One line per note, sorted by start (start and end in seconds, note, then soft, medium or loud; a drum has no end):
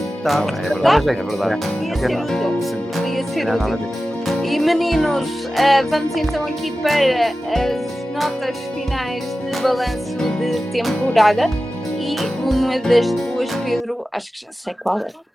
0.00 1.93 G#2 medium
0.00 0.29 F#3 medium
0.00 1.91 F#3 medium
0.00 0.29 B3 medium
0.00 1.93 B3 medium
0.00 0.30 D#4 medium
0.00 1.93 G#4 medium
0.00 0.30 B4 medium
0.30 0.63 G#2 medium
0.30 0.63 D#3 medium
0.30 0.62 F#3 medium
0.30 0.62 B3 medium
0.30 0.63 D#4 medium
0.30 0.64 B4 medium
0.30 clap loud
0.30 tambourine medium
0.63 0.83 F#3 medium
0.63 0.83 B3 medium
0.63 0.83 D#4 medium
0.63 0.81 B4 medium
0.63 tambourine medium
0.83 1.17 F#3 soft
0.83 1.17 B3 medium
0.83 1.15 D#4 medium
0.83 1.15 B4 medium
0.96 kick loud
0.96 tambourine soft
1.16 1.27 F#3 soft
1.16 1.28 B3 soft
1.16 1.29 D#4 medium
1.16 1.29 B4 medium
1.29 1.49 F#3 medium
1.29 1.49 B3 medium
1.29 1.48 D#4 medium
1.29 1.47 B4 medium
1.29 tambourine medium
1.48 1.61 F#3 medium
1.48 1.61 B3 medium
1.48 1.61 D#4 medium
1.48 1.61 B4 medium
1.61 1.81 G#2 medium
1.61 1.82 D#3 medium
1.61 1.82 F#3 loud
1.61 1.82 B3 medium
1.61 1.82 D#4 medium
1.61 1.81 B4 medium
1.61 clap medium
1.61 tambourine medium
1.82 1.94 F#3 soft
1.82 1.95 B3 medium
1.82 1.95 D#4 medium
1.82 1.95 B4 medium
1.94 2.27 A#3 medium
1.94 2.27 C#4 medium
1.94 kick loud
1.94 tambourine soft
1.96 4.90 A#2 medium
1.96 4.90 F3 medium
1.96 4.90 C#4 medium
1.96 2.27 F4 medium
1.96 7.53 A#4 loud
1.96 2.28 A#4 medium
1.96 tambourine medium
2.15 tambourine soft
2.28 2.61 A#2 loud
2.28 2.61 F3 medium
2.28 2.59 A#3 loud
2.28 2.60 C#4 medium
2.28 2.61 F4 loud
2.28 2.62 A#4 loud
2.28 tambourine soft
2.61 2.93 A#3 medium
2.61 2.93 C#4 medium
2.61 2.93 F4 medium
2.61 2.94 A#4 medium
2.61 tambourine medium
2.93 3.27 A#2 medium
2.93 3.27 F3 medium
2.93 3.25 A#3 medium
2.93 3.26 C#4 medium
2.93 3.27 F4 medium
2.93 3.27 A#4 medium
2.93 clap loud
2.93 tambourine medium
3.27 3.47 A#3 medium
3.27 3.47 C#4 medium
3.27 3.46 F4 medium
3.27 3.45 A#4 medium
3.27 tambourine medium
3.46 3.81 A#3 medium
3.46 3.80 C#4 medium
3.46 3.79 F4 medium
3.46 3.78 A#4 medium
3.46 tambourine soft
3.60 kick loud
3.60 tambourine soft
3.80 3.91 A#3 soft
3.80 3.92 C#4 medium
3.80 3.93 F4 medium
3.80 3.93 A#4 medium
3.92 4.12 A#3 medium
3.92 4.13 C#4 medium
3.92 4.12 F4 medium
3.92 4.12 A#4 medium
3.92 tambourine medium
4.13 4.25 A#3 soft
4.13 4.25 C#4 medium
4.13 4.26 F4 soft
4.13 4.25 A#4 medium
4.13 tambourine soft
4.26 4.46 A#2 loud
4.26 4.46 F3 medium
4.26 4.46 A#3 medium
4.26 4.46 C#4 loud
4.26 4.45 F4 medium
4.26 4.44 A#4 medium
4.26 clap medium
4.26 tambourine medium
4.45 4.57 A#3 medium
4.45 4.58 C#4 medium
4.45 4.58 F4 medium
4.45 4.59 A#4 medium
4.58 4.79 A#3 medium
4.58 4.79 C#4 medium
4.58 4.78 F4 medium
4.58 4.78 A#4 medium
4.58 tambourine soft
4.58 tambourine medium
4.79 4.91 A#3 soft
4.79 4.92 C#4 soft
4.79 4.92 F4 soft
4.79 4.92 A#4 medium
4.92 7.54 D#2 medium
4.92 5.25 D#3 loud
4.92 7.54 D#3 medium
4.92 5.23 A#3 medium
4.92 5.23 D#4 loud
4.92 7.53 F4 medium
4.92 5.24 F4 loud
4.92 5.25 A#4 loud
4.92 kick medium
4.92 tambourine soft
5.24 5.57 A#3 medium
5.24 5.57 D#4 medium
5.24 5.57 F4 medium
5.24 5.58 A#4 medium
5.24 tambourine medium
5.58 5.91 D#3 medium
5.58 5.89 A#3 medium
5.58 5.90 D#4 medium
5.58 5.91 F4 medium
5.58 5.91 A#4 medium
5.58 clap loud
5.58 tambourine medium
5.91 6.11 A#3 medium
5.91 6.11 D#4 medium
5.91 6.10 F4 medium
5.91 6.09 A#4 medium
5.91 tambourine medium
6.10 6.44 D#4 soft
6.10 6.44 F4 medium
6.10 6.42 A#4 medium
6.24 kick loud
6.24 tambourine soft
6.43 6.56 D#4 soft
6.43 6.57 F4 medium
6.43 6.57 A#4 medium
6.43 tambourine soft
6.57 6.77 A#3 medium
6.57 6.77 D#4 medium
6.57 6.76 F4 medium
6.57 6.75 A#4 medium
6.57 tambourine medium
6.76 6.90 D#4 soft
6.76 6.89 F4 soft
6.76 6.90 A#4 medium
6.90 7.10 D#3 medium
6.90 7.10 A#3 medium
6.90 7.10 D#4 medium
6.90 7.09 F4 loud
6.90 7.08 A#4 medium
6.90 clap loud
6.90 tambourine medium
7.09 7.22 D#4 medium
7.09 7.23 F4 medium
7.09 7.23 A#4 medium
7.21 7.43 A#3 medium
7.21 7.43 D#4 medium
7.21 tambourine soft
7.24 7.42 F4 medium
7.24 7.41 A#4 medium
7.24 tambourine medium
7.42 7.55 D#4 soft
7.42 7.56 F4 soft
7.42 7.55 A#4 soft
7.42 tambourine soft
7.55 9.85 B2 medium
7.55 12.47 F#3 medium
7.55 7.87 B3 loud
7.55 7.88 C#4 loud
7.55 9.85 C#4 medium
7.55 7.88 F#4 loud
7.55 9.85 B4 medium
7.55 7.89 B4 loud
7.55 kick loud
7.55 tambourine soft
7.88 8.20 B3 medium
7.88 8.20 C#4 medium
7.88 8.21 F#4 medium
7.88 8.22 B4 medium
7.88 tambourine medium
8.21 8.53 B3 medium
8.21 8.53 C#4 medium
8.21 8.54 F#4 medium
8.21 8.54 B4 medium
8.21 clap loud
8.21 tambourine medium
8.54 8.74 B3 medium
8.54 8.74 C#4 medium
8.54 8.73 F#4 medium
8.54 8.72 B4 medium
8.54 tambourine medium
8.73 9.07 C#4 soft
8.73 9.06 F#4 medium
8.73 9.05 B4 medium
8.73 tambourine soft
8.87 kick loud
8.87 tambourine soft
9.06 9.18 C#4 soft
9.06 9.19 F#4 medium
9.06 9.20 B4 medium
9.06 tambourine soft
9.19 9.40 B3 medium
9.19 9.40 C#4 medium
9.19 9.39 F#4 medium
9.19 9.38 B4 medium
9.19 tambourine medium
9.39 9.51 C#4 soft
9.39 9.52 F#4 medium
9.39 9.52 B4 soft
9.39 tambourine soft
9.51 9.73 B3 medium
9.51 9.72 C#4 medium
9.51 9.71 F#4 medium
9.51 9.71 B4 medium
9.51 clap loud
9.51 tambourine medium
9.72 9.86 C#4 soft
9.72 9.86 F#4 medium
9.72 9.86 B4 medium
9.85 12.48 G#2 medium
9.85 10.05 F#3 medium
9.85 10.05 B3 medium
9.85 12.48 B3 medium
9.85 10.04 D#4 medium
9.85 12.49 G#4 medium
9.85 10.04 B4 medium
9.85 kick loud
9.85 tambourine soft
9.85 tambourine medium
10.05 10.18 F#3 soft
10.05 10.18 B3 soft
10.05 10.18 D#4 medium
10.05 10.18 B4 soft
10.05 tambourine soft
10.18 10.52 G#2 medium
10.18 10.52 D#3 loud
10.18 10.51 F#3 loud
10.18 10.51 B3 medium
10.18 10.52 D#4 loud
10.18 10.53 B4 medium
10.18 tambourine soft
10.52 10.84 F#3 medium
10.52 10.84 B3 medium
10.52 10.84 D#4 medium
10.52 10.85 B4 medium
10.52 tambourine medium
10.84 11.18 G#2 medium
10.84 11.19 D#3 medium
10.84 11.17 F#3 medium
10.84 11.17 B3 medium
10.84 11.18 D#4 medium
10.84 11.18 B4 medium
10.84 clap loud
10.84 tambourine medium
11.18 11.38 F#3 medium
11.18 11.38 B3 medium
11.18 11.37 D#4 medium
11.18 11.36 B4 medium
11.18 tambourine medium
11.37 11.72 F#3 soft
11.37 11.71 B3 medium
11.37 11.71 D#4 medium
11.37 11.70 B4 medium
11.37 tambourine soft
11.52 kick loud
11.52 tambourine soft
11.71 11.82 F#3 soft
11.71 11.83 B3 medium
11.71 11.84 D#4 medium
11.71 11.84 B4 medium
11.71 tambourine soft
11.83 12.04 F#3 medium
11.83 12.04 B3 medium
11.83 12.03 D#4 medium
11.83 12.03 B4 medium
11.83 tambourine medium
12.04 12.16 F#3 soft
12.04 12.17 B3 soft
12.04 12.17 D#4 medium
12.04 12.17 B4 medium
12.04 tambourine soft
12.17 12.38 G#2 medium
12.17 12.38 D#3 medium
12.17 12.38 F#3 medium
12.17 12.37 B3 medium
12.17 12.36 D#4 loud
12.17 12.36 B4 medium
12.17 clap loud
12.17 tambourine medium
12.37 12.49 F#3 medium
12.37 12.50 B3 medium
12.37 12.51 D#4 medium
12.37 12.51 B4 medium
12.50 13.80 A#2 medium
12.50 13.80 F3 medium
12.50 12.83 A#3 medium
12.50 12.83 C#4 medium
12.50 13.80 C#4 medium
12.50 12.84 F4 medium
12.50 12.84 A#4 medium
12.50 13.80 A#4 loud
12.50 kick loud
12.50 tambourine soft
12.50 tambourine medium
12.70 tambourine soft
12.84 13.17 A#2 loud
12.84 13.17 F3 loud
12.84 13.15 A#3 medium
12.84 13.16 C#4 loud
12.84 13.17 F4 loud
12.84 13.17 A#4 loud
12.84 tambourine soft
13.16 13.49 A#3 medium
13.16 13.50 C#4 medium
13.16 13.50 F4 medium
13.16 13.50 A#4 medium
13.16 tambourine soft
13.16 tambourine medium
13.49 13.80 A#2 medium
13.49 13.80 F3 medium
13.49 13.80 A#3 medium
13.49 13.80 C#4 medium
13.49 13.80 F4 medium
13.49 13.80 A#4 medium
13.49 clap loud
13.49 tambourine medium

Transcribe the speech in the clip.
Dava, é verdade. É verdade. Podia ser útil. Sem dúvida. Podia ser útil. E meninos, uh, vamos então aqui para as notas finais de balanço de temporada. E uma das tuas, Pedro, acho que já sei qual é.